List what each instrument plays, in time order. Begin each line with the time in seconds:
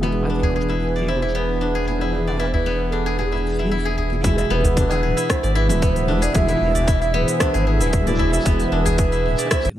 Already playing: sub bass E1, analog synth pad E3 B3 G#4
0.01 felt piano B2 E3 G#3, guzheng B3, analog synth pad D4, ney G#4
0.05 felt piano E4
0.30 guzheng D4, ney B4
0.43 guzheng G#4, udu
0.56 guzheng G#4
0.69 guzheng E4
0.96 guzheng D5
1.08 guzheng E4, ney C5
1.22 guzheng E4
1.35 guzheng B3, ney C5
1.39 ney B4
1.49 shaker
1.61 guzheng D4
1.75 guzheng G#4
1.88 guzheng G#4
2.01 guzheng E4
2.14 ney G#4, shaker
2.27 guzheng D5
2.39 guzheng E4, ney B4
2.48 ney C5
2.54 guzheng E4, ney B4, udu
2.66 guzheng B3
2.92 guzheng D4, ney A4
3.06 guzheng G#4
3.18 ney G#4, guzheng G#4
3.32 guzheng E4
3.59 guzheng E4
3.71 guzheng E4
3.85 guzheng G#4
3.97 guzheng G#4, udu
4.12 shaker
4.22 sub bass E1, felt piano B2 E3 G#3, analog synth pad B2 E3 E4 G#4, guzheng E4, ney G#4, synth texture E5, kick, open hi-hat, shaker
4.26 felt piano E4
4.38 guzheng E4, open hi-hat, shaker
4.50 sub bass E1, guzheng B3, ney C5
4.56 ney B4
4.64 open hi-hat, udu, shaker
4.77 guzheng D4, kick, open hi-hat, shaker
4.91 guzheng G#4, shaker
5.03 sub bass D1, guzheng G#4
5.17 guzheng E4, open hi-hat, shaker
5.30 ney C5, kick, cross-stick, open hi-hat, shaker
5.43 sub bass G#1, guzheng D5, open hi-hat, shaker
5.55 guzheng E4, ney B4
5.68 sub bass D1, felt piano B2 E3 G#3 E4, guzheng E4, open hi-hat, shaker
5.82 guzheng B3, ney C5, kick, open hi-hat, shaker
5.96 open hi-hat, shaker
6.08 sub bass E1, guzheng D4
6.22 guzheng G#4, ney D5, shaker
6.33 sub bass E1, felt piano B2 E3 G#3, guzheng G#4, ney E5, kick, open hi-hat, shaker
6.37 felt piano E4
6.48 guzheng E4, open hi-hat, shaker
6.61 sub bass E1
6.75 guzheng D5, open hi-hat, udu, shaker
6.87 guzheng E4, kick, open hi-hat, shaker
7.01 guzheng E4, shaker
7.14 sub bass D1, guzheng B3, ney C5
7.28 open hi-hat, shaker
7.40 guzheng D4, kick, cross-stick, open hi-hat, shaker
7.54 sub bass G#1, guzheng G#4, open hi-hat, shaker
7.67 guzheng G#4, ney B4
7.74 ney A4
7.80 sub bass D1, guzheng E4, ney B4, open hi-hat, shaker
7.93 kick, open hi-hat, shaker
8.07 felt piano B2 E3 G#3 E4, guzheng D5, open hi-hat, shaker
8.19 sub bass E1, guzheng E4, udu
8.33 guzheng E4, shaker
8.44 sub bass E1, felt piano B2 E3 G#3 E4, guzheng B3, ney G#4, kick, open hi-hat, shaker
8.60 open hi-hat, shaker
8.66 ney C5
8.72 sub bass E1, guzheng D4, ney B4
8.86 guzheng G#4, open hi-hat, udu, shaker
8.98 guzheng G#4, kick, open hi-hat, shaker
9.12 guzheng E4, shaker
9.25 sub bass D1
9.38 guzheng D5, open hi-hat, shaker
9.51 guzheng E4, ney C5, kick, cross-stick, open hi-hat, shaker
9.65 sub bass G#1, guzheng E4, open hi-hat, shaker